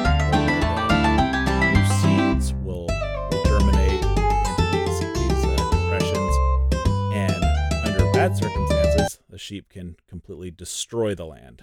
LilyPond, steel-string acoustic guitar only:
\new Staff \with { instrumentName = "Steel-string acoustic guitar" } { \time 4/4 \key c \major \tempo 4 = 212 << { r4 <f a d' e'>8 <d' e'>8 r4 <f a d' e'>4 | r4 <e g c' e'>4 r4 <e g c' e'>8 <c' e'>8 | r2 e''8 d''8 c''8 b'8 | c''8 b'8 a'8 fis'8 g'8 aes'8 a'8 b'8 |
a'8 g'8 f'8 e'8 f'8 g'8 a'8 b'8 | a'4 d''8 c''4. r8 c''8 | b'4. e''8 f''8 g''8 e''8 d''8 | b'8 g'8 r8 bes'8 b'8 d''8 e''8 g''8 | } \\ { d2 a,2 | c2 g,2 | r1 | r1 |
r1 | r1 | r1 | r1 | } >> }